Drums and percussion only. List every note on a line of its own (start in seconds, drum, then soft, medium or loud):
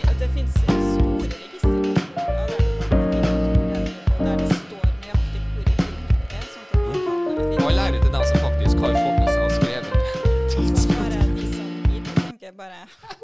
0.04 kick medium
0.04 ride medium
0.56 kick medium
0.56 ride medium
0.68 snare loud
0.68 hi-hat pedal medium
0.68 ride medium
1.00 kick medium
1.20 ride medium
1.31 ride medium
1.64 kick medium
1.84 ride medium
1.95 snare loud
1.95 hi-hat pedal medium
1.95 ride medium
2.17 snare soft
2.48 snare soft
2.48 ride soft
2.59 kick medium
2.59 ride medium
2.80 snare soft
2.92 kick medium
3.12 ride medium
3.23 snare loud
3.23 hi-hat pedal medium
3.23 ride medium
3.55 kick loud
3.75 ride medium
3.86 ride medium
4.07 kick medium
4.39 ride medium
4.50 snare loud
4.50 hi-hat pedal soft
4.50 ride medium
4.84 kick medium
5.03 ride medium
5.14 kick loud
5.14 ride medium
5.67 kick medium
5.67 ride medium
5.79 snare loud
5.79 hi-hat pedal medium
5.79 ride medium
6.10 kick loud
6.30 ride medium
6.41 ride medium
6.74 kick medium
6.94 ride medium
7.59 snare medium
7.70 kick medium
7.70 ride medium
8.02 kick medium
8.23 ride medium
8.34 snare loud
8.34 hi-hat pedal medium
8.34 ride medium
8.66 kick loud
8.85 ride medium
8.97 ride medium
9.18 kick medium
9.50 snare soft
9.50 ride medium
9.61 snare medium
9.61 hi-hat pedal medium
9.61 ride medium
9.82 snare soft
9.94 kick medium
10.14 snare soft
10.14 ride medium
10.25 kick medium
10.25 ride medium
10.77 kick medium
10.77 ride medium
10.89 snare loud
10.89 hi-hat pedal medium
10.89 ride medium
11.21 kick loud
11.41 ride medium
11.52 ride medium
11.85 kick medium
12.05 snare soft
12.05 ride medium
12.16 snare loud
12.16 hi-hat pedal medium
12.16 ride medium